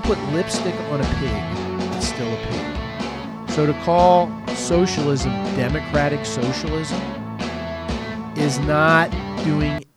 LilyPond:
<<
  \new Staff \with { instrumentName = "Transistor combo organ" } { \time 4/4 \key a \mixolydian \tempo 4 = 122 <e' a' cis''>1 | <e' a' cis''>1~ | <e' a' cis''>1 | <e' a' cis''>1~ |
<e' a' cis''>1 | }
  \new Staff \with { instrumentName = "Overdriven electric guitar" } { \clef bass \time 4/4 \key a \mixolydian <g g'>8 <a, a>4. <e e'>4 <fis fis'>4 | <a, a>4 <d d'>8 <a, a>8 <cis cis'>8 a,8 <e e'>4 | <a, a>8 a,8 <b, b>8 <fis fis'>8 a,8 <g g'>4 <e e'>8 | <a, a>4 <d d'>8 <a, a>8 <cis cis'>8 a,8 <e e'>4 |
<a, a>8 a,8 <b, b>8 <fis fis'>8 a,8 <g g'>4 <e e'>8 | }
  \new Staff \with { instrumentName = "Picked electric bass" } { \clef bass \time 4/4 \key a \mixolydian g,8 a,,4. e,4 fis,4 | a,,4 d,8 a,,8 cis,8 a,,8 e,4 | a,,8 a,,8 b,,8 fis,8 a,,8 g,4 e,8 | a,,4 d,8 a,,8 cis,8 a,,8 e,4 |
a,,8 a,,8 b,,8 fis,8 a,,8 g,4 e,8 | }
  \new DrumStaff \with { instrumentName = "Drums" } \drummode { \time 4/4 <hho bd sn>4 <hho sn>4 <hho bd sn>8 bd8 sn8 sn16 sn16 | <cymc bd sn>4 <hho sn>8 bd8 <hho sn>4 <hho sn>4 | <hho bd sn>4 <hho sn>8 bd8 <hho sn>8 bd8 <hho sn>8 bd8 | <hho bd sn>4 <hho sn>8 bd8 <hho sn>4 <hho sn>4 |
<hho bd sn>4 <hho sn>8 bd8 <hho sn>8 bd8 <hho sn>8 bd8 | }
>>